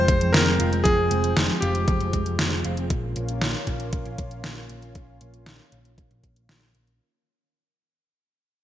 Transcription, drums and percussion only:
0.08 kick, closed hi-hat
0.21 closed hi-hat
0.34 snare, closed hi-hat
0.60 closed hi-hat
0.73 closed hi-hat
0.85 kick, closed hi-hat
1.11 closed hi-hat
1.24 closed hi-hat
1.37 snare, closed hi-hat
1.62 closed hi-hat
1.75 closed hi-hat
1.88 kick, closed hi-hat
2.01 closed hi-hat
2.13 kick, closed hi-hat
2.26 closed hi-hat
2.39 snare, closed hi-hat
2.65 closed hi-hat
2.77 closed hi-hat
2.90 kick, closed hi-hat
3.16 closed hi-hat
3.28 closed hi-hat
3.42 snare, closed hi-hat
3.67 kick, closed hi-hat
3.80 closed hi-hat
3.93 kick, closed hi-hat
4.05 closed hi-hat
4.18 kick, closed hi-hat
4.31 closed hi-hat
4.44 snare, closed hi-hat
4.70 closed hi-hat
4.82 closed hi-hat
4.95 kick, closed hi-hat
5.21 closed hi-hat
5.34 closed hi-hat
5.46 snare, closed hi-hat
5.72 closed hi-hat
5.85 closed hi-hat
5.98 kick, closed hi-hat
6.11 closed hi-hat
6.24 kick, closed hi-hat
6.36 closed hi-hat
6.49 snare, closed hi-hat
6.75 closed hi-hat
6.87 closed hi-hat

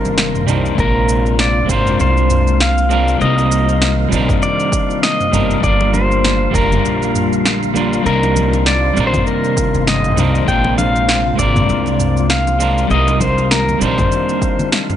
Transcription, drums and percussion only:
0.05 shaker
0.18 snare, shaker
0.35 mid tom, shaker
0.48 mid tom, shaker
0.65 shaker
0.78 kick, shaker
1.09 shaker
1.26 shaker
1.39 snare, shaker
1.69 kick, shaker
1.87 mid tom, shaker
2.00 shaker
2.17 shaker
2.30 mid tom, shaker
2.47 shaker
2.60 snare, shaker
2.78 shaker
2.91 shaker
3.08 shaker
3.21 shaker
3.38 shaker
3.51 shaker
3.69 shaker
3.82 snare, shaker
4.12 shaker
4.29 kick, mid tom, shaker
4.42 shaker
4.60 shaker
4.72 kick, shaker
4.90 shaker
5.03 snare, shaker
5.20 mid tom, shaker
5.33 mid tom, shaker
5.51 shaker
5.63 kick, shaker
5.81 muted conga
5.94 high conga, shaker
6.11 shaker
6.24 snare, shaker
6.54 kick, shaker
6.72 mid tom, low conga, shaker
6.85 shaker
7.02 muted conga, shaker
7.15 mid tom, shaker
7.33 shaker
7.46 snare, shaker
7.63 muted conga, shaker
7.76 high conga, shaker
7.93 shaker
8.06 shaker
8.23 muted conga, shaker
8.36 high conga, shaker
8.53 muted conga, shaker
8.66 snare, shaker
8.97 shaker
9.14 kick, mid tom, low conga, shaker
9.27 shaker
9.44 shaker
9.57 kick, shaker
9.74 shaker
9.87 snare, shaker
10.04 mid tom, muted conga, shaker
10.17 mid tom, high conga, shaker
10.35 shaker
10.48 kick, shaker
10.64 muted conga
10.78 high conga, shaker
10.96 shaker
11.09 snare, shaker
11.39 kick, shaker
11.56 mid tom, low conga, shaker
11.69 shaker
11.86 muted conga, shaker
12.00 mid tom, shaker
12.17 shaker
12.30 snare, shaker
12.47 muted conga, shaker
12.60 high conga, shaker
12.78 shaker
12.90 shaker
13.08 muted conga, shaker
13.21 kick, high conga, shaker
13.38 muted conga, shaker
13.51 snare, shaker
13.69 low conga, shaker
13.81 shaker
13.98 kick, mid tom, low conga, shaker
14.12 shaker
14.29 shaker
14.42 kick, shaker
14.59 low conga, shaker
14.72 snare, shaker
14.90 mid tom, muted conga, shaker

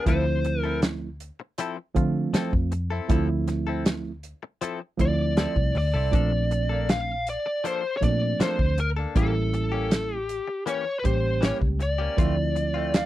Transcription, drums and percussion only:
0.06 kick, closed hi-hat
0.44 closed hi-hat
0.82 snare, closed hi-hat
1.20 closed hi-hat
1.58 closed hi-hat
1.96 kick, closed hi-hat
2.34 snare, closed hi-hat
2.53 kick
2.72 closed hi-hat
3.09 kick, closed hi-hat
3.48 snare, closed hi-hat
3.86 snare, closed hi-hat
4.23 closed hi-hat
4.61 closed hi-hat
4.99 kick, closed hi-hat
5.37 snare, closed hi-hat
5.56 kick
5.75 open hi-hat
6.13 kick, closed hi-hat
6.51 closed hi-hat
6.89 snare, closed hi-hat
7.27 closed hi-hat
7.65 closed hi-hat
8.02 kick, closed hi-hat
8.40 snare, closed hi-hat
8.59 kick
8.78 closed hi-hat
9.16 kick, closed hi-hat
9.54 closed hi-hat
9.91 snare, closed hi-hat
10.29 closed hi-hat
10.67 closed hi-hat
11.05 kick, closed hi-hat
11.42 snare, closed hi-hat
11.62 kick
11.80 closed hi-hat
12.18 kick, closed hi-hat
12.56 closed hi-hat
12.94 snare, closed hi-hat

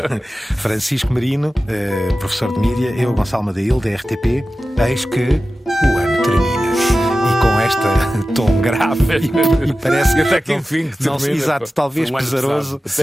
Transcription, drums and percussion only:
0.50 kick
1.04 kick
1.57 kick
2.10 kick
2.64 kick
3.17 kick
3.71 kick
4.24 kick
4.77 kick
5.31 kick
5.84 kick
6.37 kick
6.90 kick
7.43 kick
7.95 kick
8.47 kick
9.00 kick
9.53 kick
10.05 kick

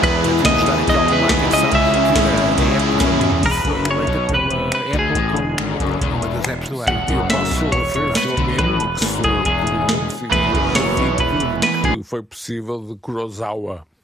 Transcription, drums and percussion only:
0.03 kick, ride
0.24 ride
0.45 kick, snare, ride
0.66 ride
0.87 kick, ride
1.08 ride
1.29 kick, snare, ride
1.51 ride
1.72 kick, ride
1.94 ride
2.15 kick, snare, ride
2.37 ride
2.58 kick, ride
2.79 ride
3.00 kick, snare, ride
3.11 high tom
3.21 mid tom, ride
3.32 floor tom
3.43 kick, closed hi-hat, crash
3.65 kick, closed hi-hat
3.85 finger snap, closed hi-hat
4.07 kick, closed hi-hat
4.29 kick, closed hi-hat
4.51 closed hi-hat
4.72 finger snap, closed hi-hat
4.93 kick, closed hi-hat
5.15 kick, closed hi-hat
5.37 closed hi-hat
5.58 finger snap, closed hi-hat
5.80 kick, closed hi-hat
6.01 kick, closed hi-hat
6.22 closed hi-hat
6.44 finger snap, closed hi-hat
6.66 closed hi-hat
6.87 kick, closed hi-hat
7.08 kick, closed hi-hat
7.30 snare, closed hi-hat
7.51 kick, closed hi-hat
7.72 kick, closed hi-hat
7.94 closed hi-hat
8.15 snare, closed hi-hat
8.37 kick, closed hi-hat
8.59 kick, closed hi-hat
8.80 closed hi-hat
9.02 snare, closed hi-hat
9.24 kick, closed hi-hat
9.45 kick, closed hi-hat
9.67 closed hi-hat
9.89 snare, closed hi-hat
10.10 closed hi-hat
10.32 kick, closed hi-hat
10.54 kick, closed hi-hat
10.75 snare, closed hi-hat
10.97 kick, closed hi-hat
11.18 kick, closed hi-hat
11.40 closed hi-hat
11.62 snare, closed hi-hat
11.84 kick, snare, closed hi-hat

